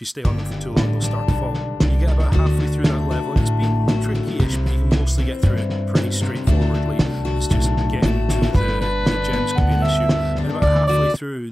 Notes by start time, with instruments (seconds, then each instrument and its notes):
0.25 upright bass G1, steel-string acoustic guitar G2 G4, kick, snare
0.38 snare
0.51 snare
0.76 upright bass A1, steel-string acoustic guitar D3, snare, hi-hat pedal
1.02 steel-string acoustic guitar D4, snare
1.28 upright bass B1, steel-string acoustic guitar G2, kick, snare
1.54 snare
1.80 upright bass C2, steel-string acoustic guitar D3 G4, snare, hi-hat pedal
2.07 steel-string acoustic guitar D4, snare
2.19 snare
2.32 upright bass D2, steel-string acoustic guitar D3 F#4, kick, snare
2.45 snare
2.59 snare
2.84 steel-string acoustic guitar A3, snare, hi-hat pedal
3.11 steel-string acoustic guitar F#4, snare
3.36 upright bass A1, steel-string acoustic guitar A2, kick, snare
3.62 snare
3.88 steel-string acoustic guitar A3 F#4, snare, hi-hat pedal
4.14 steel-string acoustic guitar F#4, snare
4.27 snare
4.40 upright bass C2, steel-string acoustic guitar C3 E4, kick, snare
4.53 snare
4.66 snare
4.91 steel-string acoustic guitar E3, snare, hi-hat pedal
5.18 steel-string acoustic guitar C4, snare
5.43 steel-string acoustic guitar G2, upright bass G2, kick, snare
5.56 snare
5.70 snare
5.95 steel-string acoustic guitar B2, snare, hi-hat pedal
6.21 steel-string acoustic guitar C3, snare
6.35 snare
6.47 upright bass D2, steel-string acoustic guitar D3 A3 D4 F#4, kick, snare
6.61 snare
6.73 snare
6.99 upright bass C2, steel-string acoustic guitar A3, snare, hi-hat pedal
7.25 steel-string acoustic guitar F#4, snare
7.51 upright bass B1, steel-string acoustic guitar A2, kick, snare
7.64 snare
7.77 snare
8.02 upright bass A1, steel-string acoustic guitar A3 F#4, snare, hi-hat pedal
8.29 steel-string acoustic guitar F#4, snare
8.42 snare
8.54 upright bass G1, steel-string acoustic guitar G2, harmonica B4, kick, snare
8.68 snare
8.81 steel-string acoustic guitar D4, harmonica B4, snare
9.06 steel-string acoustic guitar D3, snare, hi-hat pedal
9.32 steel-string acoustic guitar B3, snare
9.57 upright bass D2, steel-string acoustic guitar G2, harmonica F#5, kick, snare
9.71 snare
9.84 steel-string acoustic guitar G4, harmonica E5, snare
10.09 steel-string acoustic guitar D3, snare, hi-hat pedal
10.35 steel-string acoustic guitar D4, snare
10.49 snare
10.62 upright bass D2, steel-string acoustic guitar D3, harmonica D5, kick, snare
10.75 snare
10.87 steel-string acoustic guitar F#4, harmonica D5, snare
11.14 snare, hi-hat pedal